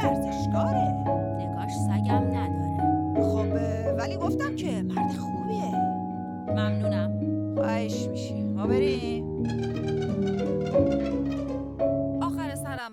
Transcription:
<<
  \new Staff \with { instrumentName = "Felt piano" } { \time 6/8 \key b \major \tempo 4. = 56 << { gis''8. e''16 fis''8 gis''4 r8 | gis''4 fis''8 e''8 dis''8 cis''8 | b'4 gis''4 fis''4 | \key gis \minor dis''8 dis''4 cis''8 b'4 |
ais'2~ ais'8 b'8 | cis''4. e''4. | } \\ { <cis'' e''>4. <cis'' e''>4. | <b' dis''>4. <gis' ais'>4. | <dis' fis'>2 r4 | b'4. r4. |
g'2~ g'8 r8 | e'4. cis''4. | } >> }
  \new Staff \with { instrumentName = "Felt piano" } { \clef bass \time 6/8 \key b \major cis,8 gis,8 cis8 e4 gis,8 | fis,8 dis8 dis'8 fis,8 cis8 ais8 | b,8 fis8 b8 fis4 b8 | \key gis \minor gis,8 gis8 dis'8 gis8 b8 gis8 |
dis,8 dis8 ais,8 dis8 g8 dis8 | cis,8 cis8 cis'8 cis8 cis'8 cis8 | }
>>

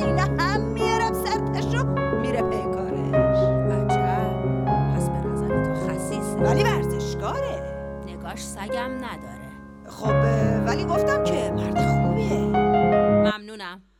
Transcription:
<<
  \new Staff \with { instrumentName = "Grand piano" } { \time 4/4 \key des \major \tempo 4 = 75 des''4 a'4. des''4. | ees''4 ges''4 aes''4 c''4 | c''4 des''4. c''4. | des''4 ees''4 f''4 ges''16 f''16 ees''8 | }
  \new Staff \with { instrumentName = "Grand piano" } { \clef bass \time 4/4 \key des \major \tuplet 3/2 { des,8 des8 a8 ges'8 ges8 des8 des,8 ges8 a8 ges'8 ges8 des8 } | \tuplet 3/2 { c,8 c8 aes8 aes'8 ges8 c8 des,8 f8 <aes aes'>8 aes,,8 ges8 <aes aes'>8 } | <des, f aes aes'>1 | \tuplet 3/2 { des,8 aes,8 aes8 aes'8 f8 aes,8 des,8 f8 aes8 aes'8 f8 aes,8 } | }
>>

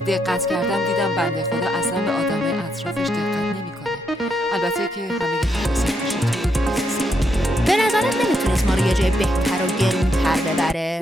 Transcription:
<<
  \new Staff \with { instrumentName = "Tine electric piano" } { \time 4/4 \key bes \minor \tempo 4 = 134 r1 | r1 | r1 | r8 <des' f' aes' c''>16 r4. r16 <des' f' aes' c''>16 <des' f' aes' c''>16 r4 |
r8 <des' f' aes' c''>16 r4. r16 <des' f' aes' c''>16 <des' f' aes' c''>16 r8 <des' f' aes' c''>16 r16 | r8 <des' f' aes' c''>16 r4. r16 <des' f' aes' c''>16 <des' f' aes' c''>16 r4 | }
  \new Staff \with { instrumentName = "Transistor combo organ" } { \time 4/4 \key bes \minor r8 bes'16 r16 ees'16 bes16 bes'4 f'16 r8 bes16 bes'8 | bes16 aes16 des'8 aes16 des'16 aes16 r8 f'16 des'16 aes4 r16 | r8 bes'16 r16 ees'16 bes16 bes'4 f'16 r8 bes16 bes'8 | bes16 aes16 des'8 aes16 des'16 aes16 r8 f'16 des'16 aes4 r16 |
r8 bes'16 r16 ees'16 bes16 bes'4 f'16 r8 bes16 bes'8 | bes16 aes16 des'8 aes16 des'16 aes16 r8 f'16 des'16 aes4 r16 | }
  \new Staff \with { instrumentName = "Analog synth pad" } { \time 4/4 \key bes \minor <bes, aes des' des''>1~ | <bes, aes des' des''>1 | r1 | <aes bes des'>1~ |
<aes bes des'>1~ | <aes bes des'>1 | }
  \new Staff \with { instrumentName = "Detuned saw bass" } { \clef bass \time 4/4 \key bes \minor r1 | r1 | r1 | r8. bes,,16 r8. bes,16 r4. r16 f,,16~ |
f,,8. bes,,16 r8. bes,16 r8. bes,,8. bes,16 r16 | r8. bes,,16 r8. bes,16 r4. r16 f,,16 | }
  \new DrumStaff \with { instrumentName = "Drums" } \drummode { \time 4/4 r4 r4 r4 r4 | r4 r4 r4 r4 | r4 r4 r4 r4 | <cymc hh bd cymr>16 <hh cymr>16 <hh bd cymr>16 hh16 <hc hh cymr sn>16 hh16 <hh cymr>16 <hh cymr>16 <hh cymr>16 <hh bd>16 <hh bd cymr>16 <hh sn>16 <hc hh cymr sn>16 <hh cymr>16 <hh cymr sn>16 hh16 |
<hh bd cymr>16 <hh cymr>16 <hh cymr>16 hh16 <hc hh cymr sn>16 hh16 <hh cymr>16 hh16 <hh cymr>16 <hh sn>16 <hh cymr sn>16 <hh cymr>16 <hc hh bd cymr>16 <hh cymr sn>16 <hh cymr>16 <hh bd cymr>16 | <hh bd cymr>16 <hh cymr>16 <hh bd cymr>16 hh16 <hc hh cymr sn>16 hh16 <hh cymr>16 <hh cymr>16 <hh cymr>16 <hh bd>16 <hh bd cymr>16 <hh sn>16 <hc hh cymr sn>16 <hh cymr>16 <hh cymr sn>16 hh16 | }
>>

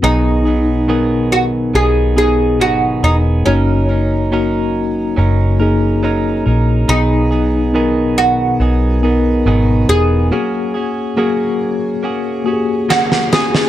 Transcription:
<<
  \new Staff \with { instrumentName = "Oud" } { \time 4/4 \key b \major \tempo 4 = 70 dis'4 r8 fis'8 gis'8 gis'8 fis'8 dis'8 | cis'2.~ cis'8 r8 | dis'4 r8 fis'2 gis'8~ | gis'2. fis'8 gis'8 | }
  \new Staff \with { instrumentName = "Tine electric piano" } { \time 4/4 \key b \major <b dis' gis'>4 <b dis' ais'>4. <b dis' gis'>4. | <ais dis' fis'>4 <ais dis' fis'>4. <ais dis' gis'>4. | <b dis' gis'>4 <b dis' ais'>4. <b dis' ais'>4. | <ais fis' gis'>4 <ais fis' gis'>4. <ais fis' g' gis'>4. | }
  \new Staff \with { instrumentName = "Tine electric piano" } { \clef bass \time 4/4 \key b \major b,4. r2 r8 | r1 | b,4. r2 r8 | r1 | }
  \new Staff \with { instrumentName = "Clean electric guitar" } { \time 4/4 \key b \major <b, dis fis b dis' gis'>8 <fis b dis' gis'>8 <b, dis fis b dis' gis'>4 <fis b dis' gis'>8 <fis b dis' gis'>8 <b, dis fis b dis' gis'>8 <fis b dis' gis'>8 | <fis cis' dis' ais'>8 <cis' dis' ais'>8 <fis cis' dis' ais'>4 <fis cis' dis' ais'>8 <cis' dis' ais'>8 <fis cis' dis' ais'>8 <cis' dis' ais'>8 | <b, dis fis b dis' gis'>8 <fis b dis' gis'>8 <b, dis fis b dis' gis'>4 <fis b dis' gis'>8 <fis b dis' gis'>8 <b, dis fis b dis' gis'>8 <fis b dis' gis'>8 | <fis ais cis' fis' gis'>8 <cis' fis' gis'>8 <fis ais cis' fis' gis'>4 <ais cis' fis' gis'>8 <cis' fis' gis'>8 <fis ais cis' fis' gis'>8 <cis' fis' gis'>8 | }
  \new Staff \with { instrumentName = "Fingered electric bass" } { \clef bass \time 4/4 \key b \major b,,2 b,,4 gis,,8 e,,8 | fis,,2 fis,,4. ais,,8 | b,,2 b,,4 gis,,8 e,,8 | r1 | }
  \new DrumStaff \with { instrumentName = "Drums" } \drummode { \time 4/4 r4 r4 r4 r4 | r4 r4 r4 r4 | r4 r4 r4 r4 | r4 r4 r4 sn16 sn16 sn16 sn16 | }
>>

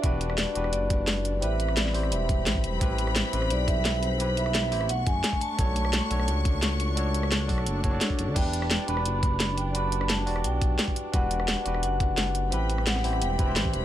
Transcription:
<<
  \new Staff \with { instrumentName = "Vibraphone" } { \time 4/4 \key e \minor \tempo 4 = 173 d''2 d''2 | e''4 d''4 e''4. r8 | r4. c''8 d''8 e''4 c''8~ | c''8 e''4. fis''8 gis''4 a''8~ |
a''2~ a''8 r4. | r1 | g''4. b''2 g''8 | b''4 a''4 g''2 |
fis''2 fis''2 | g''4 fis''4 g''4. r8 | }
  \new Staff \with { instrumentName = "Tine electric piano" } { \time 4/4 \key e \minor <d' fis' g' b'>4. <d' fis' g' b'>2~ <d' fis' g' b'>8 | <c' e' g' b'>4. <c' e' g' c''>16 r2 r16 | <c' e' g' b'>4. <c' e' g' b'>2~ <c' e' g' b'>8 | <c' e' g' b'>4. <c' e' g' c''>16 r2 r16 |
<d' fis' a' cis''>4. <d' fis' a' cis''>2~ <d' fis' a' cis''>8 | <d' fis' a' cis''>4. <d' fis' a' d''>16 r8. <d' fis' a' cis''>16 <d' fis' a' d''>4~ <d' fis' a' d''>16 | <d' e' g' b'>4. <d' fis' g' b'>2~ <d' fis' g' b'>8 | <d' fis' g' b'>4. <d' fis' g' d''>16 r2 r16 |
<d' fis' g' b'>4. <d' fis' g' b'>2~ <d' fis' g' b'>8 | <c' e' g' b'>4. <c' e' g' c''>16 r8. <c' e' g' b'>16 <c' e' g' c''>4~ <c' e' g' c''>16 | }
  \new Staff \with { instrumentName = "String section" } { \time 4/4 \key e \minor << { r1 | <g b''>1~ | <g b''>1~ | <g b''>2 <a cis'''>2~ |
<a cis'''>1~ | <a cis'''>1 | r1 | r1 |
r1 | <g b''>1 | } \\ { d'1 | c'1~ | c'1~ | c'2 d'2~ |
d'1~ | d'1~ | d'1~ | d'1~ |
d'1 | c'1 | } >> }
  \new Staff \with { instrumentName = "Analog synth bass" } { \clef bass \time 4/4 \key e \minor e,,4~ e,,16 r16 e,,8 fis,,2 | a,,4. a,,8 e,,8 e,,8 a,,8 e,,8 | a,,4~ a,,16 r16 a,,8 b,,2~ | b,,4. a,,8 b,,8 fis,,8 r4 |
b,,4~ b,,16 r16 b,,8 cis,2~ | cis,4. b,,8 fis,,8 fis,,8 r8 fis,,16 d,16 | e,,4~ e,,16 r16 e,,8 fis,,2~ | fis,,4. e,,8 b,,8 b,,8 r4 |
e,,4~ e,,16 r16 e,,8 fis,,2 | a,,4. a,,8 e,,8 e,,8 a,,8 e,,8 | }
  \new DrumStaff \with { instrumentName = "Drums" } \drummode { \time 4/4 <hh bd>8 hh16 ss16 <hh sn>8 hh16 ss16 hh8 <hh bd>8 <hh sn>8 hh8 | hh8 hh16 ss16 <hh sn>16 sn16 hho16 ss16 hh8 <hh bd>8 <hh sn>16 bd16 hh8 | <hh bd>8 hh16 ss16 <hh sn>8 hh16 ss16 hh8 <hh bd>8 <hh sn>8 hh8 | hh8 hh16 ss16 <hh sn>8 hho16 ss16 hh8 <hh bd>8 <hh sn>16 bd16 hh8 |
<hh bd>8 hh16 ss16 <hh sn>8 hh16 ss16 hh8 <hh bd>8 <hh sn>8 hh8 | hh8 hh16 ss16 <hh sn>8 <hho bd>16 ss16 hh8 <hh bd>8 <hh sn>16 bd16 hh8 | <cymc hh bd>8 hh16 ss16 <hh sn>8 hh16 ss16 hh8 <hh bd>8 <hh sn>8 hh8 | hh8 hh16 ss16 <hh sn>8 hho16 ss16 hh8 <hh bd>8 <hh sn>16 bd16 hh8 |
<hh bd>8 hh16 ss16 <hh sn>8 hh16 ss16 hh8 <hh bd>8 <hh sn>8 hh8 | hh8 hh16 ss16 <hh sn>16 sn16 hho16 ss16 hh8 <hh bd>8 <hh sn>16 bd16 hh8 | }
>>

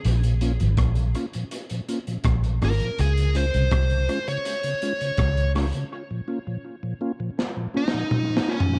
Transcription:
<<
  \new Staff \with { instrumentName = "Lead electric guitar" } { \time 4/4 \key bes \minor \tempo 4 = 82 r2. r8 bes'8 | aes'8 c''4~ c''16 des''4.~ des''16 r8 | r2 r8 ees'4 des'8 | }
  \new Staff \with { instrumentName = "Tonewheel organ" } { \time 4/4 \key bes \minor r8 <bes des' f'>8 r8 <bes des' f'>8 r8 <bes des' f'>8 r8 <bes des' f'>8 | r8 <aes des' f'>8 r8 <aes des' f'>8 r8 <aes des' f'>8 r8 <aes des' f'>8 | r8 <bes des' f'>8 r8 <bes des' f'>8 r8 <bes des' f'>8 r8 <bes des' f'>8 | }
  \new Staff \with { instrumentName = "Tonewheel organ" } { \clef bass \time 4/4 \key bes \minor r16 <bes, f>16 r16 <bes, f>16 r16 <bes, f>16 r16 <bes, f>16 r16 <bes, f>16 r16 <bes, f>16 r16 <bes, f>16 r16 <bes, f>16 | r16 des16 r16 des16 r16 des16 r16 des16 r16 des16 r16 des16 r16 des16 r16 des16 | r16 <bes, f>16 r16 <bes, f>16 r16 <bes, f>16 r16 <bes, f>16 r16 <bes, f>16 r16 <bes, f>16 r16 <bes, f>16 r16 <bes, f>16 | }
  \new Staff \with { instrumentName = "Fingered electric bass" } { \clef bass \time 4/4 \key bes \minor bes,,8. aes,,16 bes,,8 r4. bes,,8 aes,,16 r16 | des,8. c,16 c,8 r4. des,8. r16 | r1 | }
  \new DrumStaff \with { instrumentName = "Drums" } \drummode { \time 4/4 hh16 hh16 hh16 hh16 <hh bd ss>16 hh16 hh16 hh16 hh16 hh16 hh16 hh16 <hh bd ss>16 hh16 <hho ss>16 hh16 | hh16 hh16 hh16 hh16 <hh bd ss>16 hh16 hh16 hh16 hh16 hh16 hh16 hh16 <hh bd ss>16 hh16 <hho ss>16 hh16 | r4 r4 \tuplet 3/2 { sn8 r8 sn8 toml8 sn8 tomfh8 } | }
>>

